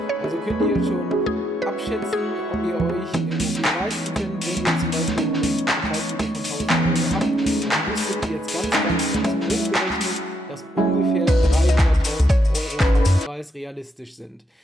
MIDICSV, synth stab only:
0, 0, Header, 1, 2, 480
1, 0, Start_track
1, 0, Key_signature, 4, "minor"
1, 0, Tempo, 508475
1, 1048, Time_signature, 4, 2, 24, 8
1, 12522, End_track
2, 0, Start_track
2, 0, Title_t, "Synth stab"
2, 0, Program_c, 0, 62
2, 0, Note_on_c, 0, 57, 81
2, 0, Note_on_c, 0, 59, 74
2, 0, Note_on_c, 0, 61, 74
2, 0, Note_on_c, 0, 63, 74
2, 0, Note_on_c, 0, 68, 89
2, 540, Note_off_c, 0, 57, 0
2, 542, Note_off_c, 0, 59, 0
2, 545, Note_off_c, 0, 61, 0
2, 547, Note_off_c, 0, 63, 0
2, 549, Note_off_c, 0, 68, 0
2, 563, Note_on_c, 0, 57, 92
2, 566, Note_on_c, 0, 59, 83
2, 568, Note_on_c, 0, 61, 83
2, 570, Note_on_c, 0, 63, 82
2, 572, Note_on_c, 0, 68, 102
2, 1023, Note_off_c, 0, 57, 0
2, 1024, Note_off_c, 0, 59, 0
2, 1025, Note_off_c, 0, 61, 0
2, 1026, Note_off_c, 0, 63, 0
2, 1027, Note_off_c, 0, 68, 0
2, 1039, Note_on_c, 0, 61, 80
2, 1045, Note_on_c, 0, 64, 76
2, 1051, Note_on_c, 0, 66, 76
2, 1057, Note_on_c, 0, 68, 92
2, 2461, Note_off_c, 0, 61, 0
2, 2463, Note_off_c, 0, 64, 0
2, 2466, Note_off_c, 0, 66, 0
2, 2469, Note_off_c, 0, 68, 0
2, 2958, Note_on_c, 0, 52, 82
2, 2964, Note_on_c, 0, 59, 78
2, 2970, Note_on_c, 0, 61, 76
2, 2975, Note_on_c, 0, 63, 93
2, 4380, Note_off_c, 0, 52, 0
2, 4383, Note_off_c, 0, 59, 0
2, 4386, Note_off_c, 0, 61, 0
2, 4389, Note_off_c, 0, 63, 0
2, 4403, Note_on_c, 0, 52, 94
2, 4406, Note_on_c, 0, 59, 85
2, 4409, Note_on_c, 0, 61, 85
2, 4411, Note_on_c, 0, 63, 105
2, 4862, Note_off_c, 0, 52, 0
2, 4864, Note_off_c, 0, 59, 0
2, 4865, Note_off_c, 0, 61, 0
2, 4867, Note_off_c, 0, 63, 0
2, 4878, Note_on_c, 0, 52, 82
2, 4883, Note_on_c, 0, 59, 78
2, 4889, Note_on_c, 0, 61, 78
2, 4894, Note_on_c, 0, 63, 92
2, 6300, Note_off_c, 0, 52, 0
2, 6302, Note_off_c, 0, 59, 0
2, 6305, Note_off_c, 0, 61, 0
2, 6308, Note_off_c, 0, 63, 0
2, 6323, Note_on_c, 0, 52, 96
2, 6326, Note_on_c, 0, 59, 87
2, 6329, Note_on_c, 0, 61, 87
2, 6332, Note_on_c, 0, 63, 102
2, 6783, Note_off_c, 0, 52, 0
2, 6784, Note_off_c, 0, 59, 0
2, 6785, Note_off_c, 0, 61, 0
2, 6787, Note_off_c, 0, 63, 0
2, 6799, Note_on_c, 0, 56, 85
2, 6805, Note_on_c, 0, 57, 78
2, 6810, Note_on_c, 0, 61, 76
2, 6816, Note_on_c, 0, 63, 94
2, 8220, Note_off_c, 0, 56, 0
2, 8223, Note_off_c, 0, 57, 0
2, 8226, Note_off_c, 0, 61, 0
2, 8229, Note_off_c, 0, 63, 0
2, 8243, Note_on_c, 0, 56, 95
2, 8245, Note_on_c, 0, 57, 88
2, 8248, Note_on_c, 0, 61, 87
2, 8251, Note_on_c, 0, 63, 103
2, 8702, Note_off_c, 0, 56, 0
2, 8704, Note_off_c, 0, 57, 0
2, 8705, Note_off_c, 0, 61, 0
2, 8707, Note_off_c, 0, 63, 0
2, 8720, Note_on_c, 0, 54, 86
2, 8725, Note_on_c, 0, 56, 77
2, 8730, Note_on_c, 0, 61, 79
2, 8736, Note_on_c, 0, 64, 96
2, 10141, Note_off_c, 0, 54, 0
2, 10143, Note_off_c, 0, 56, 0
2, 10146, Note_off_c, 0, 61, 0
2, 10149, Note_off_c, 0, 64, 0
2, 10163, Note_on_c, 0, 54, 96
2, 10166, Note_on_c, 0, 56, 86
2, 10169, Note_on_c, 0, 61, 87
2, 10171, Note_on_c, 0, 64, 104
2, 10623, Note_off_c, 0, 54, 0
2, 10624, Note_off_c, 0, 56, 0
2, 10625, Note_off_c, 0, 61, 0
2, 10627, Note_off_c, 0, 64, 0
2, 10640, Note_on_c, 0, 61, 85
2, 10646, Note_on_c, 0, 63, 78
2, 10651, Note_on_c, 0, 64, 79
2, 10657, Note_on_c, 0, 71, 94
2, 12061, Note_off_c, 0, 61, 0
2, 12064, Note_off_c, 0, 63, 0
2, 12067, Note_off_c, 0, 64, 0
2, 12070, Note_off_c, 0, 71, 0
2, 12084, Note_on_c, 0, 61, 98
2, 12087, Note_on_c, 0, 63, 85
2, 12090, Note_on_c, 0, 64, 87
2, 12093, Note_on_c, 0, 71, 107
2, 12522, Note_off_c, 0, 61, 0
2, 12522, Note_off_c, 0, 63, 0
2, 12522, Note_off_c, 0, 64, 0
2, 12522, Note_off_c, 0, 71, 0
2, 12522, End_track
0, 0, End_of_file